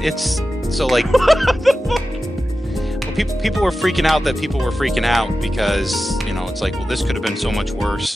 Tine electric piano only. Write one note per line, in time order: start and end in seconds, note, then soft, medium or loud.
0.00 0.62 F#3 medium
0.00 0.63 A#3 medium
0.00 0.64 C#4 medium
0.00 0.65 D#4 medium
0.00 0.66 A#4 medium
0.62 1.40 F#3 medium
0.62 1.40 A#3 medium
0.62 1.41 C#4 medium
0.62 1.41 D#4 medium
0.66 1.42 A#4 loud
1.42 1.81 G#3 medium
1.42 1.81 C4 medium
1.42 1.82 C#4 medium
1.42 1.82 F4 medium
1.42 1.82 C5 medium
1.83 2.72 G#3 medium
1.83 2.73 C4 medium
1.83 2.73 C#4 medium
1.83 2.74 F4 medium
1.87 2.74 C5 medium
2.73 3.52 G#3 loud
2.73 3.52 C4 medium
2.73 3.53 C#4 medium
2.73 3.53 F4 medium
2.78 3.54 C5 loud
3.55 3.93 F#3 medium
3.55 3.93 A#3 medium
3.55 3.93 C#4 medium
3.55 3.94 D#4 medium
3.55 3.94 A#4 medium
3.96 4.85 F#3 medium
3.96 4.86 A#3 medium
3.96 4.86 C#4 medium
3.96 4.86 D#4 medium
3.96 4.87 A#4 medium
4.86 5.64 F#3 medium
4.86 5.65 A#3 medium
4.86 5.65 C#4 medium
4.86 5.66 D#4 medium
4.90 5.66 A#4 loud
5.67 6.06 G#3 medium
5.67 6.06 A#3 medium
5.67 6.07 C#4 medium
5.67 6.07 F4 medium
5.67 6.07 A#4 medium
6.08 6.97 G#3 medium
6.08 6.97 A#3 medium
6.08 6.98 C#4 medium
6.08 6.99 F4 medium
6.12 6.99 A#4 medium
6.98 7.77 G#3 medium
6.98 7.77 A#3 medium
6.98 7.78 C#4 medium
6.98 7.78 F4 medium
7.03 7.79 A#4 loud
7.79 8.06 F#3 medium
7.79 8.06 A#3 medium
7.79 8.06 C#4 medium
7.79 8.06 D#4 medium
7.79 8.06 A#4 medium